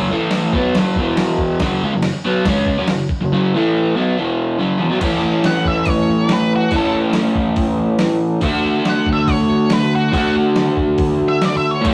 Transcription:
Already playing: F#2 C#3 F#3
0.11 A2 E3 A3
0.31 snare, crash
0.53 B2 F#3 B3, kick
0.75 F#2 C#3 F#3, snare, crash
0.96 E2 B2 E3, kick
1.17 snare, crash
1.38 kick
1.60 F#2 C#3 F#3, kick, snare, crash
1.83 C#3 G#3
1.93 F#2 C#3
2.02 snare, crash
2.25 B2 F#3 B3
2.45 C#3 G#3 C#4, kick, snare, crash
2.67 kick
2.79 F#3 C#4
2.88 F#2 C#3, snare, crash
3.09 kick
3.21 F#2 C#3
3.32 F#2 C#3 F#3
3.54 A2 E3 A3
3.96 B2 F#3 B3
4.18 E2 B2 E3
4.59 F#2 C#3 F#3
4.79 E2 B2
4.90 B2 F#3
5.00 A2 E3 A3 C#4, kick, open hi-hat, crash
5.05 E4
5.44 F#5, snare, open hi-hat
5.65 E5, kick
5.85 kick, open hi-hat
5.89 C#5
6.29 snare, open hi-hat
6.33 B4
6.56 F#4
6.71 A2 E3 A3, kick, open hi-hat
6.75 C#4 E4 A4
7.13 snare, open hi-hat
7.36 kick
7.56 kick, open hi-hat
7.99 snare, open hi-hat
8.41 D3 A3 D4, kick, open hi-hat
8.46 F#4
8.85 snare, open hi-hat
8.89 F#5
9.06 kick
9.13 E5
9.28 C#5, kick, open hi-hat
9.70 B4, snare, open hi-hat
9.95 F#4
10.12 D3 A3 D4 F#4, kick, open hi-hat
10.17 F#4
10.56 snare, open hi-hat
10.77 kick
10.98 kick, open hi-hat
11.28 E5
11.41 D5, snare, open hi-hat
11.57 E5
11.71 C#5
11.81 A2 E3, kick, crash
11.86 A3 C#4 E4

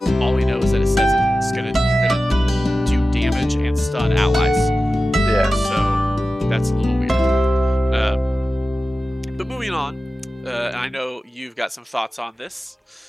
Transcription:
0.06 C2 C3 G3 E4 G4 C5
0.41 E4
0.62 G1 G3 G4
0.97 E4 G5
1.18 A1 G3
1.53 G4
1.74 B1 B2 E5
2.10 D4 D5
2.30 B1 G3 E4 B4
2.48 G4
2.65 D4
2.86 C2 G3
3.22 E4
3.32 G4
3.42 D2 D3
3.78 D4
3.99 B1 A3 E4
4.17 F#4
4.34 D4 F#5
4.56 A1 A3
4.94 F#4
5.14 G1 G3 E5
5.44 C#5
5.51 E4 D5
5.65 G4
5.77 A1 D4 B4
6.17 G4
6.41 B1 A3
6.83 B3
7.09 C2 C3 C5 E5
7.14 G3
7.19 E4
7.24 G4
7.29 C5

